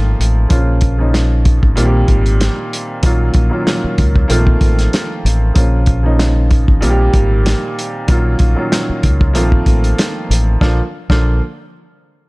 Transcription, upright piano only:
Already playing: D#3 F3 A3 A#3 C4 F4
0.49 C#3 F3 A#3 C#4 F4
0.98 C#3 F3 A#3 C#4 D#4
1.76 A#2 D#3 G3 A#3 C4 F4
1.85 G4
3.02 A#2 D#3 F#3 A#3 C#4 F4
3.50 A#2 D#3 F#3 A#3 C#4 F4
4.28 D#3 F3 A3 A#3 C4 F4
5.54 C#3 F3 A#3 C#4 F4
6.03 C#3 F3 A#3 C#4 D#4
6.81 A#2 D#3 G3 A#3 C4 F4
6.90 G4
8.08 A#2 D#3 F#3 A#3 C#4 F4
8.55 A#2 D#3 F#3 A#3 C#4 F4
9.33 D#3 F3 A3 A#3 C4 F4
10.61 D3 F3 A#3 D4 F4
11.10 D3 F3 A#3 D4 F4

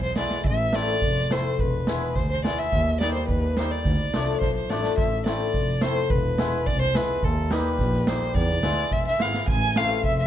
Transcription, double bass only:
Already playing: B1
0.44 A1
1.02 F1
1.59 E1
2.16 D2
2.72 D#2
3.28 D#2
3.85 D2
4.13 C2
4.42 B1
4.69 A1
4.98 A1
5.55 F1
6.11 E1
6.67 C2
7.23 D#2
7.79 A#1
8.35 E2
8.64 D2
8.91 E1
9.19 G#1
9.48 A1
10.04 F1

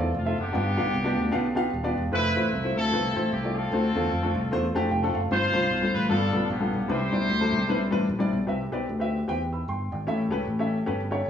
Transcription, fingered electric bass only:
0.00 E2
0.14 F1
0.38 F#1
0.55 G1
0.79 B1
0.94 C2
1.18 D2
1.34 B1
1.73 D#1
1.97 E1
2.13 F1
2.37 A1
2.53 C2
2.76 D2
2.92 C2
3.16 A1
3.32 C2
3.72 D2
3.95 E2
4.11 F2
4.35 C2
4.51 E2
4.75 F2
4.91 F1
5.15 F#1
5.31 G1
5.54 C2
5.70 B1
5.95 A1
6.10 G1
6.33 B1
6.50 A#1
6.73 B1
6.89 C2
7.13 B1
7.29 D2
7.52 C2
7.69 B1
7.92 A1
8.09 A#1
8.33 B1
8.49 C2
8.72 B1
8.89 D2
9.28 E2
9.68 G1
9.92 G#1
10.08 A1
10.31 C#2
10.47 A1
10.87 G1

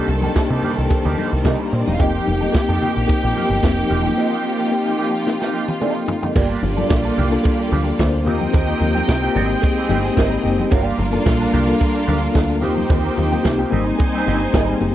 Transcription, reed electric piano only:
Already playing: A#3 D4 D#4 G4
0.34 A#3 D4 D#4 G4
0.89 A#3 D4 D#4 G4
1.44 A#3 D4 D#4 G4
1.99 A#3 C4 D#4 G4
2.52 A#3 C4 D#4 G4
3.07 A#3 C4 D#4 G4
3.62 A#3 C4 D#4 G4
4.17 A#3 C4 D#4 F4
4.71 A#3 C4 D#4 G4
5.25 A#3 C4 D#4 G4
5.80 A#3 C4 D#4 A4
6.76 A#3 D4 F4 A4
7.31 A#3 D4 F4 A4
7.99 A#3 D4 F4 C5
8.25 A#3 C4 F4 G4
8.80 A#3 C4 F4 G4
9.21 A#3 C4 F4 G4
9.35 A#3 C4 D#4 G4
9.89 A#3 C4 D#4 G4
10.15 A#3 C4 D#4 G4
10.41 A#3 C4 D#4 G4
11.12 A#3 D4 F4 A4
11.67 A#3 D4 F4 A4
12.33 A#3 D4 F4 A4
12.61 A#3 C4 F4 G4
13.16 A#3 C4 F4 G4
13.58 A#3 C4 F4 G4
13.70 G3 A#3 C4 D#4
14.24 A#3 C4 D#4 G4
14.52 A#3 C4 D#4 G#4
14.79 A#3 C4 D#4 G4

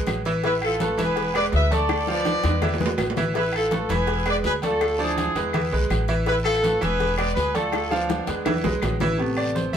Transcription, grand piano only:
Already playing: G#3 G#4 B4
0.26 E3 E4 E5
0.44 E3 E4 E5
0.81 A3 A4 B4
0.98 E3 E4 E5
1.35 G#3 G#4 B4
1.71 A3 A4 D5
2.08 F3 F4 F5
2.45 G#3 G#4 B4
2.63 E3 E4 E5
2.80 G#3 G#4 B4
3.17 E3 E4 E5
3.36 E3 E4 E5
3.71 A3 A4 B4
3.90 E3 E4 E5
4.26 G#3 G#4 B4
4.63 A3 A4 D5
4.99 F3 D4 D5
5.36 G#3 G#4 B4
5.54 E3 E4 E5
5.72 G#3 G#4 B4
6.09 E3 E4 E5
6.26 E3 E4 E5
6.62 A3 A4 B4
6.81 E3 E4 E5
7.18 G#3 G#4 B4
7.55 A3 A4 D5
7.91 F3 F4 F5
8.27 G#3 G#4 B4
8.46 E3 E4 E5
8.64 G#3 G#4 B4
9.01 E3 E4 E5
9.18 C3 A3 B3
9.37 D5
9.55 C5

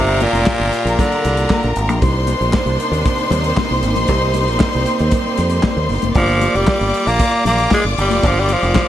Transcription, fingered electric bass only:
Already playing: G1
0.33 F1
0.60 G1
0.85 A#1
1.25 C2
1.64 A#1
1.76 G#1
1.88 A#1
2.02 C2
2.41 A#1
2.66 C2
2.92 D#2
3.31 D#2
3.71 C2
3.83 G#1
3.97 A#1
4.09 C2
4.49 A#1
4.75 C2
5.00 D#2
5.38 F2
5.77 D#2
5.90 G1
6.03 F1
6.15 G1
6.55 F1
6.81 G1
7.07 A#1
7.45 A#1
7.85 G1
7.98 G1
8.11 F1
8.24 G1
8.63 F1

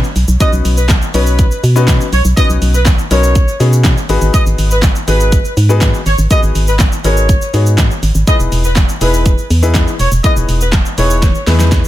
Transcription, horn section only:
0.40 D#5
0.77 B4
1.14 B4
2.13 C#5
2.37 D#5
2.74 B4
3.11 C#5
4.34 D#5
4.71 B4
5.08 B4
6.06 C#5
6.31 D#5
6.67 B4
7.05 C#5
8.28 D#5
8.64 B4
9.01 B4
10.00 C#5
10.24 D#5
10.61 B4
10.98 C#5

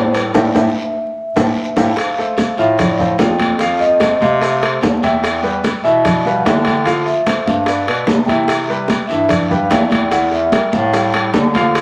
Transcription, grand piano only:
0.14 G3 G4 A4
0.35 E4 G4 A4
0.55 E4 G4 A4
1.36 E4 G4 A4
1.77 E4 G4 A4
2.18 A3 A4 C5
2.58 F3 F4 F5
3.00 A3 A4 C5
3.20 F3 F4 F5
3.60 F3 F4 F5
4.02 A3 A4 C5
4.42 A3 A4 C5
4.62 A3 A4 C5
5.03 E3 E4 E5
5.43 G3 G4 B4
5.84 E3 E4 E5
6.25 G3 G4 B4
6.45 E3 E4 E5
6.86 F3 F4 F5
7.27 A3 A4 C5
7.68 B3 B4 D5
7.88 B3 B4 D5
8.29 E3 E4 E5
8.69 G3 G4 B4
9.10 E3 E4 E5
9.51 G3 G4 B4
9.70 E3 E4 E5
10.12 E3 E4 E5
10.52 G3 G4 A#4
10.94 G3 G4 A4
11.14 G3 G4 A4
11.55 F3 F4 F5

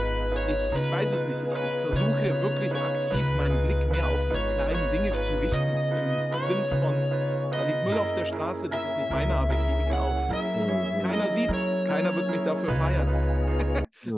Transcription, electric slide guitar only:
Already playing: B4
0.36 C#5
0.76 B4
1.56 B4
1.96 C#5
2.75 C#5
3.14 B4
3.94 B4
4.34 C#5
4.74 C#5
5.14 B4
5.53 D#5
6.34 C#5
7.53 D#5
8.74 E5
9.53 E5
9.93 F#5
10.33 E5
11.13 D#5
11.54 C#5

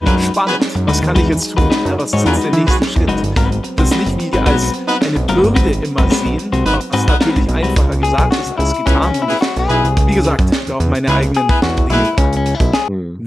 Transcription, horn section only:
0.05 B3 F#4 G#4 B4
0.47 B3 F#4 G#4 B4
2.26 B3 F#4 G#4 B4
2.67 B3 F#4 G#4 B4
4.46 B3 D#4 F#4 B4
4.88 B3 D#4 F#4 B4
6.65 B3 D#4 F#4 B4
7.08 B3 D#4 F#4 B4
8.87 B3 E4 G#4 B4
9.28 B3 E4 G#4 B4
9.69 B3 E4 G#4 B4
11.08 B3 E4 G#4 B4
11.50 B3 E4 G#4 B4
11.92 B3 E4 G#4 B4

